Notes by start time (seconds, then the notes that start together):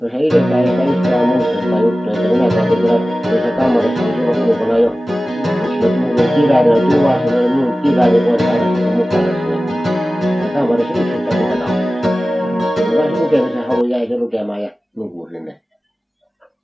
0.30 B2 D#3 F#3 B3 D#4 A#4
0.66 F#3 B3 D#4 A#4
0.87 F#3 B3 D#4 A#4
1.03 B2 D#3 F#3 B3 D#4 A#4
1.39 F#3 B3 D#4 A#4
1.60 F#3 B3 D#4 A#4
2.13 F#3 B3 D#4 A#4
2.33 F#3 B3 D#4 A#4
2.50 B2 D#3 F#3 B3 D#4 A#4
2.69 F#3 B3 D#4 A#4
2.86 F#3 B3 D#4 A#4
3.23 E3 F#3 B3 D#4 G#4
3.59 F#3 B3 D#4 G#4
3.80 B3 D#4 G#4
3.95 E3 F#3 B3 D#4 G#4
4.33 F#3 B3 D#4 G#4
4.52 B3 D#4 G#4
5.07 F#3 B3 D#4 G#4
5.26 B3 D#4 G#4
5.44 E3 F#3 B3 D#4 G#4
5.64 B3 D#4 G#4
5.81 F#3 B3 D#4 G#4
6.17 B2 D#3 F#3 B3 D#4 A#4
6.75 F#3 B3 D#4 A#4
6.90 B2 D#3 F#3 B3 D#4 A#4
7.27 F#3 B3 D#4 A#4
7.85 F#3 B3 D#4 A#4
8.02 F#3 B3 D#4 A#4
8.38 B2 D#3 F#3 B3 D#4 A#4
8.57 F#3 B3 D#4 A#4
8.74 F#3 B3 D#4 A#4
9.10 E3 F#3 B3 D#4 G#4
9.67 B3 D#4 G#4
9.84 E3 F#3 B3 D#4 G#4
10.21 F#3 B3 D#4 G#4
10.40 B3 D#4 G#4
10.78 B3 D#4 G#4
10.94 F#3 B3 D#4 G#4
11.13 B3 D#4 G#4
11.30 E3 F#3 B3 D#4 G#4
11.50 B3 D#4 G#4
11.66 F#3 B3 D#4 G#4
12.03 F#3 A#3 D#4 A#4 C#5
12.60 D#4 A#4 C#5
12.76 F#3 A#3 D#4 A#4 C#5
13.14 A#3 D#4 A#4 C#5
13.34 D#4 A#4 C#5
13.70 D#4 A#4 C#5